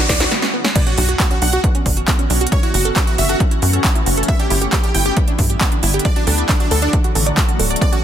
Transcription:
Already playing: D3 F#3 A3 F#4, riser
0.09 D2 B3 D5, kick, snare, open hi-hat
0.20 C#4 F#4, snare, closed hi-hat
0.31 B3, snare
0.42 C#4, snare
0.54 B3
0.65 C#4, snare
0.75 D3 B3 C#4 F#4 D5, kick, closed hi-hat, crash, sub drop
0.87 C#4 F#4, closed hi-hat
0.98 B1 D4 F#4, open hi-hat
1.09 F#4, closed hi-hat
1.20 B3 F#4, kick, clap, closed hi-hat
1.31 C#4 F#4, closed hi-hat
1.42 B1 D4 F#5, open hi-hat
1.53 F#4, closed hi-hat
1.64 B3, kick, closed hi-hat
1.75 C#4, closed hi-hat
1.86 F#1 D4, kick, open hi-hat
1.97 F#4, closed hi-hat
2.08 B3, kick, clap, closed hi-hat
2.19 C#4, closed hi-hat
2.30 B1 D4, open hi-hat
2.41 F#4, closed hi-hat
2.47 closed hi-hat
2.52 E3 A3 C#4 C#5, kick, closed hi-hat
2.63 E4 F#4, closed hi-hat
2.74 F#1 F#4, open hi-hat
2.85 A4, closed hi-hat
2.96 C#4 F#4, kick, clap, closed hi-hat
3.07 E4 F#4, closed hi-hat
3.18 F#1 F#4 E5, open hi-hat
3.29 F#4 A4, closed hi-hat
3.40 C#4, kick, closed hi-hat
3.51 E4, closed hi-hat
3.62 F#2 F#4, open hi-hat
3.73 A4, closed hi-hat
3.84 C#4, kick, clap, closed hi-hat
3.95 E4, closed hi-hat
4.06 F#1 F#4, open hi-hat
4.17 A4, closed hi-hat
4.23 closed hi-hat
4.28 D3 G3 B3 E4 E5, kick, closed hi-hat
4.39 D4 G4, closed hi-hat
4.50 G1 E4 G4, open hi-hat
4.62 G4, closed hi-hat
4.73 B3 G4, kick, clap, closed hi-hat
4.83 D4 G4, closed hi-hat
4.95 G1 E4 G5, open hi-hat
5.06 G4, closed hi-hat
5.17 B3, kick, closed hi-hat
5.28 D4, closed hi-hat
5.39 G2 E4, kick, open hi-hat
5.50 G4, closed hi-hat
5.61 B3, kick, clap, closed hi-hat
5.72 D4, closed hi-hat
5.83 G1 E4, open hi-hat
5.94 G4, closed hi-hat
5.99 closed hi-hat
6.05 F#3 A3 D4 F#4 D5, kick, closed hi-hat
6.16 D4 F#4, closed hi-hat
6.27 D2 D4 A4, open hi-hat
6.38 D5, closed hi-hat
6.49 D4, kick, clap, closed hi-hat
6.60 D4 F#4, closed hi-hat
6.71 D2 A4, open hi-hat
6.82 D4 D5, closed hi-hat
6.93 D4, kick, closed hi-hat
7.04 F#4, closed hi-hat
7.15 A1 A4, open hi-hat
7.26 D5, closed hi-hat
7.37 D4, kick, clap, closed hi-hat
7.48 F#4, closed hi-hat
7.59 D1 A4, open hi-hat
7.70 D5, closed hi-hat
7.76 closed hi-hat
7.81 B3 C#4 D5, kick, closed hi-hat
7.93 C#4 F#4, closed hi-hat

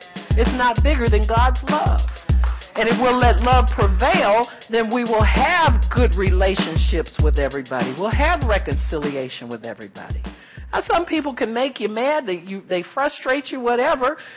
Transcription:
0.01 closed hi-hat
0.16 snare, closed hi-hat
0.31 kick, closed hi-hat
0.46 snare, clap, closed hi-hat
0.62 closed hi-hat
0.75 kick, closed hi-hat
0.92 closed hi-hat
1.06 kick, closed hi-hat
1.22 closed hi-hat
1.37 kick, closed hi-hat
1.55 closed hi-hat
1.68 snare, clap, closed hi-hat
1.86 kick, closed hi-hat
1.98 closed hi-hat
2.16 closed hi-hat
2.29 kick, closed hi-hat
2.46 closed hi-hat
2.61 closed hi-hat
2.76 closed hi-hat
2.91 snare, clap, closed hi-hat
3.07 closed hi-hat
3.20 kick, closed hi-hat
3.38 closed hi-hat
3.52 kick, closed hi-hat
3.67 closed hi-hat
3.82 kick, closed hi-hat
4.00 closed hi-hat
4.13 snare, clap, closed hi-hat
4.31 closed hi-hat
4.43 closed hi-hat
4.61 closed hi-hat
4.74 closed hi-hat
4.91 closed hi-hat
5.06 snare, closed hi-hat
5.20 kick, closed hi-hat
5.36 snare, clap, closed hi-hat
5.52 closed hi-hat
5.65 kick, closed hi-hat
5.82 closed hi-hat
5.96 kick, closed hi-hat
6.12 closed hi-hat
6.26 kick, closed hi-hat
6.45 closed hi-hat
6.58 snare, clap, closed hi-hat
6.76 kick, closed hi-hat
6.88 closed hi-hat
7.06 closed hi-hat
7.19 kick, closed hi-hat
7.36 closed hi-hat
7.51 closed hi-hat
7.65 closed hi-hat
7.80 snare, clap, closed hi-hat
7.97 closed hi-hat
8.10 kick, closed hi-hat
8.27 closed hi-hat
8.41 kick, closed hi-hat
8.57 closed hi-hat
8.72 kick, closed hi-hat
8.90 closed hi-hat
9.03 snare, clap, closed hi-hat
9.21 closed hi-hat
9.33 closed hi-hat
9.51 closed hi-hat
9.64 closed hi-hat
9.81 closed hi-hat
9.95 snare, closed hi-hat
10.10 kick, closed hi-hat
10.25 snare, clap, closed hi-hat
10.42 closed hi-hat
10.55 kick, closed hi-hat
10.72 closed hi-hat
10.86 kick, closed hi-hat
11.02 closed hi-hat
11.16 kick, closed hi-hat
11.35 closed hi-hat

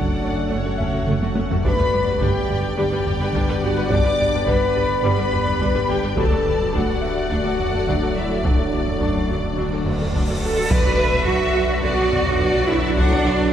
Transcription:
Already playing: F#1 F#3 A3 D4 F#4 A4 C#5 D5 F#5
0.22 F#1 F#2 A3 C#4 C#5
0.50 F#1 F#2 A3 C#4 C#5
0.65 F#2 A3 F#4
0.78 F#1 F#2 A3 C#4 E5, taiko low
0.93 F#2 A3 F#4, taiko low
1.07 F#1 F#2 A3, taiko mid
1.22 F#2 A3 F#4, taiko high
1.36 F#1 F#2 A3 C#4, taiko high
1.50 F#2 A3 F#4, taiko low
1.64 G1 G2 D3 G3 B3 D4 G4 B4 D5 B5, taiko
1.79 G2 G3 B4
1.92 G1 G2 G3 G4
2.07 G2 G3 B4, taiko low
2.20 G1 G2 G3 D4 G4 G5, taiko
2.48 G1 G2 G3 G4
2.76 G1 G2 G3 D4 G4 G5
2.91 G2 G3 B4
3.05 G1 G2 G3 G4, taiko low
3.20 G2 G3 B4, taiko low
3.33 G1 G2 G3 D4, taiko
3.48 G2 G3 B4
3.63 G1 G2 G3 F#4 G4 F#5
3.77 G2 G3 B4
3.90 G1 G2 G3 D4 D5 D6, taiko
4.04 G2 G3 B4
4.19 G1 G2 G3 D4 G4 D5
4.33 G2 G3 B4, taiko low
4.46 G1 G2 G3 D4 B4 B5, taiko
4.75 G1 G2 G3 G4
5.04 G1 G2 G3 D4 B4 B5
5.17 G2 G3 B4
5.32 G1 G2 G3 G4, taiko low
5.46 G2 G3 B4, taiko low
5.60 G1 G2 G3 D4, taiko
5.74 G2 G3 B4
5.88 G1 G2 G3 G4 G5
6.02 G2 G3 B4
6.16 D1 D2 D3 F#3 A3 D4 F#4 A4 D5 A5, taiko
6.31 D2 F#3 A4
6.44 D2 F#3 F#4
6.58 D2 F#3 A4, taiko low
6.72 D2 F#3 D4 F#4 F#5, taiko
7.01 D2 F#3 F#4 E5
7.30 D2 F#3 D4 F#4 F#5
7.44 D2 F#3 A4
7.57 D2 F#3 F#4, taiko low
7.73 D2 F#3 A4, taiko low
7.87 D2 F#3 D4, taiko
8.01 D2 F#3 A4
8.15 D2 F#3 E4 F#4 E5
8.28 D2 F#3 A4
8.43 D2 F#3 D4 D5, taiko, cymbal swell
8.57 D2 F#3 A4
8.72 D2 F#3 F#4
8.86 D2 F#3 A4, taiko low
9.00 D2 F#2 F#3 D4 C#6, taiko
9.29 D2 F#3 F#4
9.57 D2 F#3 D4
9.71 F#3 A4
9.85 D2 F#3 F#4 B4, taiko low
9.99 F#3 A4, taiko low
10.14 D2 F#3 D4, taiko
10.28 F#3 A4
10.42 D2 F#3 F#4 A4
10.56 F#3 A4
10.69 B1 D3 F#3 D4 F#4 B4 D5, taiko, impact
10.84 B1 F#3
10.98 B1 D3 A4 E5
11.12 B1 F#3, taiko low
11.26 B1 D3 F#4, taiko
11.54 B1 D3
11.82 B1 D3 B3 F#4 B4 D5
11.97 B1 F#3
12.11 B1 D3, taiko low
12.24 B1 F#3, taiko low
12.38 B1 D3 D5, taiko
12.52 B1 F#3
12.66 B1 D3 E4 E5
12.81 B1 F#3
12.96 B1 D3 D4 F#5, taiko
13.11 B1 F#3
13.25 B1 D3 D5
13.40 B1 F#3, taiko low

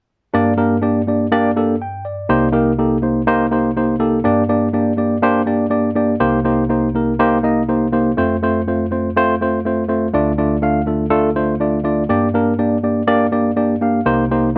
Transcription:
0.34 G2 A#3 D4 G4 D5
0.57 A#3 D4 G4 A#4
0.82 A#3 D4 G4 D5
1.07 A#3 D4 G4 D5
1.32 A#3 D4 G4 D5
1.56 A#3 D4 G4 A4
1.82 G5
2.05 D5
2.29 C2 C3 A#3 D#4 G4 C5
2.53 A#3 D#4 G4 A#4
2.79 A#3 D#4 G4 A4
3.02 A#3 D#4 G4 C5
3.27 A#3 D#4 G4 C5
3.51 A#3 D#4 G4 C5
3.77 A#3 D#4 G4 C5
4.00 A#3 D#4 G4 A4
4.24 G2 A#3 D4 G4 D5
4.49 A#3 D4 G4 D5
4.73 A#3 D4 G4 D5
4.97 A#3 D4 G4 D5
5.23 A#3 D4 G4 C5
5.46 A#3 D4 G4 D5
5.70 A#3 D4 G4 D5
5.95 A#3 D4 G4 D5
6.20 C2 C3 A#3 D#4 G4 C5
6.44 A#3 D#4 G4 C5
6.69 A#3 D#4 G4 C5
6.95 A#3 D#4 G4 A#4
7.19 A#3 D#4 G4 C5
7.43 A#3 D#4 G4 D#5
7.68 A#3 D#4 G4 C5
7.92 A#3 D#4 G4 C5
8.17 F2 A3 C4 F4 C5
8.43 A3 C4 F4 C5
8.67 A3 C4 F4 C5
8.91 A3 C4 F4 C5
9.17 A3 C4 F4 C5
9.41 A3 C4 F4 C5
9.65 A3 C4 F4 C5
9.88 A3 C4 F4 C5
10.13 D2 D3 A3 D4 F4 D5
10.38 A3 D4 F4 D5
10.62 A3 D4 F4 F5
10.86 A3 D4 F4 A4
11.10 A3 D4 F4 A4
11.36 A3 D4 F4 C5
11.60 A3 D4 F4 D5
11.84 A3 D4 F4 D5
12.09 G2 A#3 D4 G4 D5
12.34 A#3 D4 G4 A#4
12.59 A#3 D4 G4 D5
12.83 A#3 D4 G4 D5
13.07 A#3 D4 G4 D5
13.32 A#3 D4 G4 D5
13.56 A#3 D4 G4 D5
13.81 A#3 D4 G4 F5
14.06 C2 C3 A#3 D#4 G4 C5
14.31 A#3 D#4 G4 C5

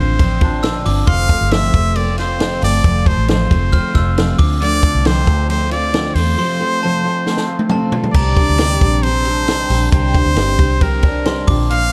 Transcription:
Already playing: A1 F3 C4 D4 F4 C5 F6
0.00 C4 D4
0.19 F3 C4 D4 F4, kick, ride
0.41 C4 D4 F4, kick, ride
0.62 A#2 F3 C4 D4 F4 E6, snare, ride
0.85 G1 F3 C4 D4 F4 D6, open hi-hat, ride
1.07 F1 F2 C3 F3 A3 C4 F4 F5 C6, kick, hi-hat pedal, ride
1.27 F3 A3 C4 F4, kick, ride
1.41 G1
1.50 F2 C3 F3 A3 C4 F4 E5, snare, ride
1.72 F1 A3 C4 F4, kick, ride
1.94 F3 A3 A#3 C4 F4 D5, ride
2.07 C4
2.16 F3 A3 C4 F4 C5, snare, ride
2.39 F2 C3 F3 A3 C4 F4, snare, ride
2.62 G1 F3 A3 C4 F4 D5, open hi-hat, ride
2.84 F1 F2 C3 F3 A3 C4 F4, kick, ride
3.06 F3 A3 C4 F4 C5, kick, ride
3.17 A1
3.28 F2 C3 F3 A3 C4 F4 C5, snare, ride
3.51 F1 F3 A3 C4 F4, kick, ride
3.72 F3 A3 C4 F4 F6, kick, ride
3.94 F1 F3 A3 C4 F4 E6, kick, snare, ride
4.17 F2 C3 F3 A3 C4 F4, snare, ride
4.39 D2 D3 A3 C4 F4 D6, kick, open hi-hat, ride
4.61 D3 F3 A3 C4 F4 D5, hi-hat pedal, ride
4.82 A3 C4 F4, kick, ride
4.95 C2
5.05 D3 F3 A3 C4 F4 C5, snare, ride
5.27 D2 A3 C4 F4, kick, ride
5.48 F3 A3 C4 F4 C5, ride
5.71 A3 C4 F4 D5, ride
5.93 D3 F3 A3 C4 F4, snare, ride
6.15 E2 A3 C4 F4 C5, open hi-hat, ride
6.39 F2 C3 F3 A3 C4 F4 C6
6.61 F3 A3 C4 F4
6.83 F2 C3 F3 A3 C4 F4 A5
7.05 F3 A3 C4 F4
7.26 F3 A3 C4 F4, snare
7.37 snare
7.48 F3 A3 C4 F4
7.59 high tom
7.69 F2 C3 F3 A3 C4 F4 A5, mid tom
7.92 F3 A3 C4 F4, floor tom
8.04 floor tom
8.13 C2 C3 G3 C4 G4 D5 A#5, kick, crash
8.17 D4
8.37 G3 C4 D4 G4, kick, ride
8.49 D2
8.58 C3 G3 A#3 C4 D4 G4, snare, ride
8.71 C4
8.81 A#1 G3 C4 D4 G4, kick, ride
9.03 G3 C4 D4 G4 C5, ride
9.25 C4 D4 G4, ride
9.48 C3 G3 C4 D4 G4, snare, ride
9.70 A#1 G3 C4 D4 G4, open hi-hat, ride
9.92 C2 C3 G3 C4 D4 G4 C5, kick, hi-hat pedal, ride
10.14 G3 C4 D4 G4, kick, ride
10.25 D2
10.36 G1 C3 G3 A#3 C4 D4 G4, snare, ride
10.48 C4
10.59 C2 G3 C4 D4 G4, kick, ride
10.81 G3 C4 D4 G4 A#4, kick, ride
11.03 D4 G4, kick, ride
11.07 C4
11.26 C3 G3 C4 D4 G4 C6, snare, ride
11.47 A#1 A#2 C4 D4 F4 D6, kick, open hi-hat, ride
11.69 A#2 F3 C4 D4 F4 F5, hi-hat pedal, ride

